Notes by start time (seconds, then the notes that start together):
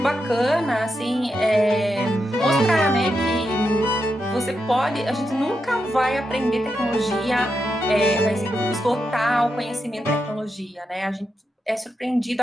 Already playing: G2 B4 B5
0.02 D4
0.21 A2 C#4 B4 B5
0.58 E4 A4 A5
0.96 D4
1.15 C#4
1.32 F#2 F#4 F#5
1.51 A2 A4 A5
1.69 A2 A4 A5
1.96 B2 B4 B5
2.05 A2 A4 A5
2.31 B2 B4 B5
2.40 C#3 C#5 C#6
2.58 A2 A4 A5
2.76 G2 G4 G5
3.03 F#2 F#4 F#5
3.12 E2 E4 E5
3.47 D2 A3 F#4 F#5
3.65 A3 A4 A5
3.83 A3 B4 B5
4.02 A3 A4 A5
4.20 G2 G3 G4 G5
4.37 B3 F#4 F#5
4.56 A2 A3 E4 E5
4.75 C#4
4.93 A3
5.11 C#4 D4 D5
5.29 C#4 E4 E5
5.49 G4 G5
5.58 D4
5.67 D2 A3 F#4 F#5
5.84 A3 A4 A5
6.03 A3 A4 A5
6.22 A3
6.30 B4 B5
6.39 A3 A4 A5
6.58 A3
6.66 B4 B5
6.74 C#2 G3 C#5 C#6
6.93 A3 A4 A5
7.10 G3 G4 G5
7.28 A3
7.37 F#4 F#5
7.45 G3 E4 E5
7.64 A3
7.80 D2 A3 F#4 F#5
7.98 A3 A4 A5
8.16 G2 G3 A4 A5
8.34 B3
8.45 B4 B5
8.53 A2 G3 F#4 F#5
8.72 A3 E4 E5
8.91 D3 A3 D4 D5
9.10 D4
9.29 A3
9.48 B3
9.67 B3
9.97 C#4
10.05 D3 D4 D5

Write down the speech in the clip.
bacana, assim, é mostrar, né, que você pode, a gente nunca vai aprender tecnologia, é, vai esgotar o conhecimento de tecnologia, né? A gente é surpreendido